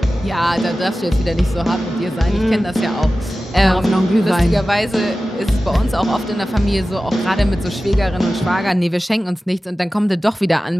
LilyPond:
\new DrumStaff \with { instrumentName = "Drums" } \drummode { \time 4/4 \tempo 4 = 110 <hh bd>4 <hh sn>4 <hh bd>8 bd8 <hh sn>4 | <hh bd>4 <hh sn>8 bd8 hh8 bd8 <hh sn>4 | <hh bd>4 <hh sn>4 <hh bd>8 bd8 <hh sn>4 | <hh bd>4 <hh sn>8 bd8 hh8 bd8 <hh sn>4 | }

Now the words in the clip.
Ja, da darfst du jetzt wieder nicht so hart mit dir sein. Ich Mhm. kenne das ja auch. Darauf noch ein Glühwein. Lustigerweise ist es bei uns auch oft in der Familie so, auch gerade mit so Schwägerinnen und Schwagern, nee, wir schenken uns nichts und dann kommt er doch wieder an